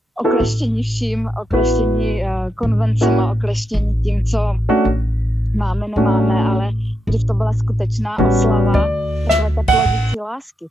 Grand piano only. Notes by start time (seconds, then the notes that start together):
0.24 B3 E4 F#4 A4
1.52 B3 E4 F#4 B4
3.01 A#3 C#4 E4 F#4
4.69 A3 C#4 D4 F#4
5.97 A3 C#4 D4 F#4
8.18 G3 B3 C#4 F#4
8.75 D5
9.29 E5
9.68 F#5